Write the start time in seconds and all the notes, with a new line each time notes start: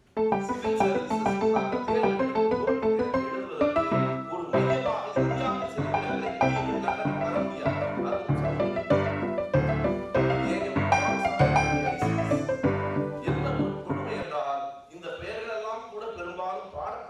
0.17 A3 A4 A5
0.32 G3 G4 G5
0.49 B3 B4 B5
0.64 A3 A4 A5
0.80 G3 G4 G5
0.94 B3 B4 B5
1.10 A3 A4 A5
1.26 G3 G4 G5
1.41 A3 A4 A5
1.56 G3 G4 G5
1.72 B3 B4 B5
1.88 A3 A4 A5
2.03 G3 G4 G5
2.19 C4 C5 C6
2.35 A3 A4 A5
2.51 B3 B4 B5
2.67 C4 C5 C6
2.82 A3 A4 A5
2.99 B3 B4 B5
3.14 C4 C5 C6
3.61 D4 D5 D6
3.76 E4 E5 E6
3.91 C3 G3 C4 E4
4.53 C3 G3 C4 E4 G4 C5
4.70 E5
4.86 D5
5.16 C2 C3 E4 G4 C5
5.31 F5
5.47 G3 C4 E4
5.62 E5
5.78 G1 G2
5.94 G5
6.09 G3 C4 E4
6.26 F5
6.41 C2 C3 C5 E5 G5
6.56 A5
6.73 G3 C4 E4
6.88 G5
7.05 G1 G2
7.21 E5
7.36 G3 C4 E4 D5
7.65 G1 G2 E5
7.81 D5
7.97 G3 B3 F4
8.12 D5
8.29 D1 D2
8.45 E5
8.60 G3 B3 F4 D5
8.76 E5
8.90 G1 G2 G4 B4 D5
9.06 E5
9.22 G3 B3 F4
9.38 D5
9.54 D1 D2 C5
9.69 E5
9.84 G3 B3 F4 D5
10.15 C2 C3 E4 G4 C5
10.30 F5
10.46 G3 C4 E4
10.61 E5
10.76 G1 G2
10.92 G5
11.08 G3 C4 E4
11.25 F5
11.39 D1 D2 C5 D5 F#5
11.56 G5
11.72 D3 C4 D4
11.86 F#5
12.02 A1 A2
12.18 E5
12.31 D3 C4 D4 D5
12.49 C5
12.63 G1 G2 D4 G4 B4
12.96 D3 G3 D4
13.27 D1 D2
13.59 D3 G3 D4
13.89 G1 G2